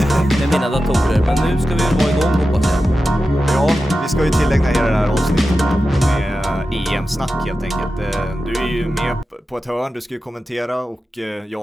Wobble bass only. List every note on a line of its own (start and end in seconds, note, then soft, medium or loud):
0.00 0.51 C#2 loud
0.73 1.99 D#1 loud
2.00 2.62 C#2 medium
2.63 2.83 F1 medium
2.85 3.25 D#1 loud
3.27 3.89 C#2 medium
4.11 5.37 D#1 loud
5.38 6.21 C#2 medium
6.23 9.23 D#1 medium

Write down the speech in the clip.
med mina datorer. Men nu ska vi väl vara igång hoppas jag. Ja, vi ska ju tillägna hela det här avsnittet med eh, e EM-snack helt enkelt. Eh, du är ju med på ett hörn, du ska ju kommentera och eh, jag